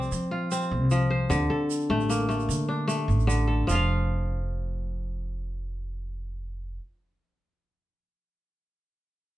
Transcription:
Already playing: kora F3 A3 C4 C5 D5
0.02 shaker
0.12 upright bass F3, shaker
0.31 kora F4
0.51 kora C4, shaker
0.62 shaker
0.71 upright bass C2
0.91 kora F3, shaker
1.10 kora C5
1.30 upright bass D2, kora D3, shaker
1.50 kora A4
1.70 shaker
1.81 shaker
1.90 upright bass A1, kora A3
2.00 shaker
2.10 kora A#3, shaker
2.29 kora A3, shaker
2.40 shaker
2.49 upright bass D3, shaker
2.68 kora D4
2.88 kora A3, shaker
3.08 upright bass A1, shaker
3.20 shaker
3.27 kora D3, shaker
3.48 kora A4
3.67 upright bass F1, kora F3 F4, shaker
3.75 kora F5

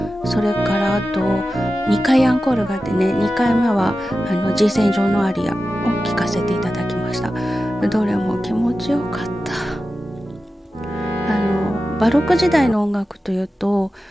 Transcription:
Already playing: french horn F4
0.22 tuba B1, trombone D#4, trumpet D#4 D#5
0.55 tuba B1, trombone D#4
0.87 tuba B1, french horn D#4, trombone D#4
1.19 tuba B1, trumpet B3 B4, trombone D#4
1.53 tuba B1, french horn C#4, trombone D#4, trumpet F4 F5
1.85 tuba B1, french horn D#4, trombone D#4
2.17 tuba B1, trumpet D#4 D#5, trombone D#4
2.49 tuba B1, trombone D#4
2.66 trumpet C#4 C#5
2.80 tuba G#1, trumpet B3 B4, trombone E4, french horn E4
3.12 tuba G#1, trombone E4
3.44 tuba G#1, french horn B3, trombone E4
3.76 tuba G#1, trumpet A#3 A#4, french horn C#4, trombone E4
4.09 tuba A1, trombone C4, french horn C4, trumpet D#4 D#5
4.42 tuba A1, trombone C4, french horn C4
4.74 tuba A1, trombone C4, trumpet F4 F5
5.06 tuba A1, trombone C4
5.22 trumpet D#4 D#5
5.37 tuba A#1, trombone G#3, french horn D4, trumpet D4 D5
6.01 french horn F4
6.33 trumpet A#3 A#4, french horn G#4
6.64 tuba B1, trombone F#3, trumpet D#4 D#5, french horn F#4
7.13 trumpet C#4 C#5
7.29 trombone F#3, trumpet B3 B4, french horn D#4
7.81 trumpet G#3 G#4
7.98 tuba A#1, trombone F#3, trumpet B3 B4, french horn F#4
8.68 trombone F#3, trumpet A#3 A#4
9.39 trombone D3
10.73 tuba D#2, trombone F#3, french horn A#3, trumpet B3 G#4
11.70 trumpet A#3 F#4
12.03 trombone F#3, french horn A#3, trumpet D#4 A#4
12.68 trumpet G#4

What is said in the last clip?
それからあと 2回アンコールがあってね2回目は あの G 線上のアリアを聴かせていただきました。どれも気持ちよかった。あのバロック時代の音楽というと